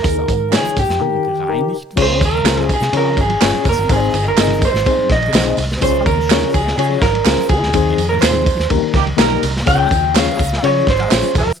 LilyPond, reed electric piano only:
<<
  \new Staff \with { instrumentName = "Reed electric piano" } { \time 4/4 \key des \lydian \tempo 4 = 125 <ees' aes' bes'>8 r8 <ees' aes' des''>8 r8 <ees' g' bes'>8 r8 <ees' g' bes'>8 r8 | <des' f' aes' des''>8 r8 <des' f' aes' c''>8 r8 <des' f' aes' des''>8 r8 <des' f' aes' des''>8 r8 | <c' ees' aes' c''>8 r8 <c' ees' aes' ees''>8 r8 <c' ees' aes' c''>8 r8 <c' ees' aes' c''>8 r8 | <des' f' aes' des''>8 r8 <des' f' aes' des''>8 r8 <des' f' aes' des''>8 r8 <des' f' aes' c''>8 r8 |
<c' ees' aes' c''>8 r8 <c' ees' aes' c''>8 r8 <bes ees' g' bes'>8 r8 <bes ees' g' bes'>8 r8 | <des' f' aes' des''>8 r8 <des' f' aes' des''>8 r8 <des' f' aes' des''>8 r8 <des' f' aes' des''>8 r8 | }
  \new Staff \with { instrumentName = "Reed electric piano" } { \clef bass \time 4/4 \key des \lydian ees4. r8 ees4. r8 | des4. r2 r8 | aes,4. r2 r8 | des4. r2 r8 |
ees4. r8 ees4. r8 | des4. r2 r8 | }
>>